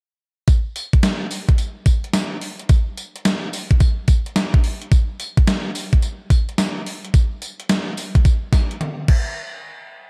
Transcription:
0.48 kick loud
0.48 closed hi-hat medium
0.48 tambourine medium
0.76 closed hi-hat medium
0.76 tambourine medium
0.93 kick medium
0.93 closed hi-hat medium
1.03 snare loud
1.03 closed hi-hat medium
1.03 tambourine medium
1.31 open hi-hat medium
1.31 tambourine medium
1.49 kick medium
1.49 closed hi-hat medium
1.58 closed hi-hat medium
1.58 tambourine medium
1.86 kick medium
1.86 closed hi-hat medium
1.86 tambourine medium
2.04 closed hi-hat medium
2.13 snare loud
2.13 closed hi-hat medium
2.13 tambourine loud
2.41 open hi-hat medium
2.59 closed hi-hat medium
2.69 kick loud
2.69 closed hi-hat medium
2.69 tambourine medium
2.97 closed hi-hat medium
2.97 tambourine medium
3.16 closed hi-hat medium
3.25 snare loud
3.25 closed hi-hat medium
3.25 tambourine medium
3.53 open hi-hat medium
3.53 tambourine medium
3.71 kick medium
3.71 closed hi-hat medium
3.80 kick loud
3.80 closed hi-hat medium
3.80 tambourine medium
4.08 kick medium
4.08 closed hi-hat medium
4.08 tambourine medium
4.26 closed hi-hat medium
4.36 snare loud
4.36 closed hi-hat medium
4.36 tambourine loud
4.54 kick loud
4.64 open hi-hat medium
4.82 closed hi-hat soft
4.92 kick loud
4.92 closed hi-hat medium
4.92 tambourine medium
5.20 closed hi-hat medium
5.20 tambourine medium
5.37 kick medium
5.37 closed hi-hat medium
5.47 snare loud
5.47 closed hi-hat medium
5.47 tambourine medium
5.75 open hi-hat medium
5.75 tambourine medium
5.93 kick medium
5.93 closed hi-hat medium
6.02 closed hi-hat medium
6.02 tambourine medium
6.30 kick medium
6.30 closed hi-hat medium
6.30 tambourine medium
6.49 closed hi-hat medium
6.58 snare loud
6.58 closed hi-hat medium
6.58 tambourine loud
6.86 open hi-hat medium
7.05 closed hi-hat soft
7.14 kick loud
7.14 closed hi-hat medium
7.14 tambourine medium
7.42 closed hi-hat medium
7.42 tambourine medium
7.60 closed hi-hat medium
7.69 snare loud
7.69 closed hi-hat medium
7.69 tambourine medium
7.97 open hi-hat medium
7.97 tambourine medium
8.15 kick medium
8.15 closed hi-hat medium
8.25 kick loud
8.25 closed hi-hat medium
8.25 tambourine medium
8.53 kick medium
8.53 snare medium
8.53 closed hi-hat medium
8.53 tambourine medium
8.71 closed hi-hat medium
8.81 closed hi-hat medium
8.81 high tom medium
9.08 kick loud
9.08 crash medium

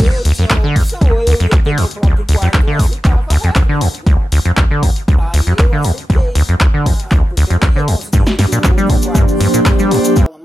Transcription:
0.00 0.11 D2 loud
0.00 kick loud
0.00 closed hi-hat medium
0.00 crash medium
0.25 0.33 D2 loud
0.25 open hi-hat loud
0.39 0.45 F2 medium
0.39 closed hi-hat medium
0.50 0.58 D2 loud
0.50 kick loud
0.50 clap loud
0.64 0.77 D3 medium
0.76 0.83 D2 medium
0.76 kick medium
0.76 open hi-hat loud
0.89 closed hi-hat medium
1.01 1.12 D2 loud
1.01 kick loud
1.01 closed hi-hat medium
1.27 1.34 D2 loud
1.27 open hi-hat loud
1.40 1.47 F2 medium
1.40 closed hi-hat medium
1.52 1.60 D2 loud
1.52 kick loud
1.52 clap loud
1.52 closed hi-hat medium
1.66 1.79 D3 medium
1.78 1.85 D2 medium
1.78 open hi-hat loud
1.91 closed hi-hat medium
2.03 2.14 D2 loud
2.03 kick loud
2.03 closed hi-hat medium
2.29 2.36 D2 loud
2.29 open hi-hat loud
2.42 2.49 F2 medium
2.42 closed hi-hat medium
2.54 2.61 D2 loud
2.54 kick loud
2.54 clap loud
2.67 2.81 D3 medium
2.79 2.87 D2 medium
2.79 kick medium
2.79 open hi-hat loud
2.93 closed hi-hat medium
3.05 3.16 D2 loud
3.05 kick loud
3.05 clap medium
3.05 closed hi-hat medium
3.30 3.38 D2 loud
3.30 open hi-hat loud
3.44 3.50 F2 medium
3.44 closed hi-hat medium
3.55 3.63 D2 loud
3.55 kick loud
3.55 clap loud
3.55 closed hi-hat medium
3.69 3.83 D3 medium
3.81 3.88 D2 medium
3.81 open hi-hat loud
3.95 closed hi-hat medium
4.06 4.18 D2 loud
4.06 kick loud
4.06 closed hi-hat medium
4.32 4.39 D2 loud
4.32 open hi-hat loud
4.45 4.52 F2 medium
4.45 closed hi-hat medium
4.57 4.65 D2 loud
4.57 kick loud
4.57 clap loud
4.71 4.84 D3 medium
4.83 4.90 D2 medium
4.83 kick medium
4.83 open hi-hat loud
4.96 closed hi-hat medium
5.08 5.19 D2 loud
5.08 kick loud
5.08 closed hi-hat medium
5.34 5.41 D2 loud
5.34 open hi-hat loud
5.47 5.54 F2 medium
5.47 closed hi-hat medium
5.59 5.66 D2 loud
5.59 kick loud
5.59 clap loud
5.59 closed hi-hat medium
5.72 5.86 D3 medium
5.84 5.92 D2 medium
5.84 open hi-hat loud
5.98 closed hi-hat medium
6.10 6.21 D2 loud
6.10 kick loud
6.10 closed hi-hat medium
6.35 6.43 D2 loud
6.35 open hi-hat loud
6.49 6.55 F2 medium
6.49 closed hi-hat soft
6.60 6.68 D2 loud
6.60 kick loud
6.60 clap loud
6.74 6.88 D3 medium
6.86 6.94 D2 medium
6.86 kick medium
6.86 open hi-hat loud
7.00 closed hi-hat medium
7.11 7.23 D2 loud
7.11 kick loud
7.11 clap medium
7.11 closed hi-hat medium
7.37 7.44 D2 loud
7.37 open hi-hat loud
7.50 7.57 F2 medium
7.50 closed hi-hat soft
7.62 7.70 D2 loud
7.62 kick loud
7.62 clap loud
7.62 closed hi-hat medium
7.76 7.89 D3 medium
7.88 7.95 D2 medium
7.88 open hi-hat loud
8.01 closed hi-hat soft
8.13 8.24 G2 loud
8.13 10.26 F3 medium
8.13 10.26 A#3 medium
8.13 10.26 D4 medium
8.13 10.26 G4 medium
8.13 10.26 D5 medium
8.13 kick loud
8.13 closed hi-hat medium
8.13 shaker medium
8.26 snare medium
8.26 shaker soft
8.39 8.46 G2 loud
8.39 snare medium
8.39 open hi-hat loud
8.52 8.59 A#2 medium
8.52 closed hi-hat soft
8.52 shaker medium
8.64 8.72 G2 loud
8.64 kick loud
8.64 clap loud
8.64 shaker medium
8.72 10.26 C5 medium
8.78 8.91 G3 medium
8.78 shaker soft
8.84 10.26 G4 medium
8.89 8.97 G2 medium
8.89 kick medium
8.89 open hi-hat loud
9.02 closed hi-hat medium
9.02 shaker medium
9.15 9.26 G2 loud
9.15 kick loud
9.15 closed hi-hat medium
9.15 shaker medium
9.28 shaker soft
9.40 9.48 G2 loud
9.40 open hi-hat loud
9.54 9.60 A#2 medium
9.54 closed hi-hat medium
9.54 shaker medium
9.66 9.73 G2 loud
9.66 kick loud
9.66 clap loud
9.66 closed hi-hat medium
9.66 shaker medium
9.79 9.93 G3 medium
9.79 shaker soft
9.91 9.99 G2 medium
9.91 open hi-hat loud
10.05 closed hi-hat soft
10.05 shaker medium
10.16 10.26 G2 loud
10.16 kick loud
10.16 closed hi-hat medium
10.16 shaker medium

